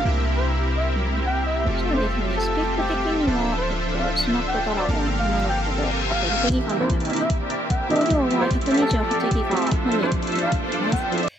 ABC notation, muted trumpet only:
X:1
M:4/4
L:1/16
Q:"Swing 16ths" 1/4=149
K:Cmix
V:1 name="Muted trumpet"
z3 c z3 e z4 g2 e2 | z3 c z3 A4 G4 z | z3 c z3 f z4 g2 z d | z3 f3 g z4 z f z f2 |
z3 c z3 e z4 g2 e2 | z3 c z3 A4 G4 z | z3 c z3 f z4 g2 z d |]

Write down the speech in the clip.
るほどねうん、そうですね。スペック的には、えっと、スナップドラゴン765、あと6ギガのメモリ。容量は128ギガのみになってます。